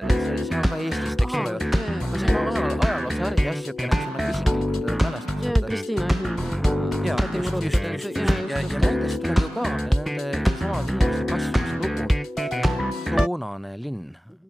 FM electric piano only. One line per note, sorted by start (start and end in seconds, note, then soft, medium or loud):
0.08 2.23 C4 medium
0.08 2.24 E4 medium
0.08 2.24 F#4 medium
0.08 2.24 B4 medium
2.27 4.42 C4 medium
2.27 4.42 E4 medium
2.27 4.42 F#4 medium
2.27 2.35 A#4 medium
2.35 4.46 B4 medium
3.91 4.17 A5 medium
4.19 4.44 E5 medium
4.45 4.52 A3 medium
4.45 6.60 D4 medium
4.45 6.60 F#4 medium
4.45 6.60 A4 medium
4.51 6.62 B3 medium
6.63 8.78 B3 medium
6.63 8.78 D4 medium
6.63 8.79 F#4 medium
6.63 8.79 A4 medium
8.81 10.96 C4 medium
8.81 10.96 E4 medium
8.81 10.97 F#4 medium
8.81 10.97 B4 medium
11.00 12.61 C4 medium
11.00 12.61 E4 medium
11.00 12.61 F#4 medium
11.00 12.61 B4 medium
12.37 12.50 E5 medium
12.51 12.63 F#5 medium
12.64 13.19 C4 medium
12.64 13.19 E4 soft
12.64 13.18 F#4 soft
12.64 13.19 B4 medium
12.64 12.78 A5 medium
12.79 13.16 B5 medium
13.18 13.25 A#3 medium
13.18 13.27 D4 medium
13.18 13.27 F#4 medium
13.18 13.27 A4 medium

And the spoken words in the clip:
see, seal on ka Eestist, eks ole ju, aga see on ajal, ajaloosari jah, niisugune, kus on nagu isiklikud äh, mälestused. ja Kristiina Ehin ja, ja Kati Murutar ja, ja, ja, ja nendest tuleb just. ju ka nende samade inimeste kasvamise lugu mm, -hmm. see toonane linn, mhm.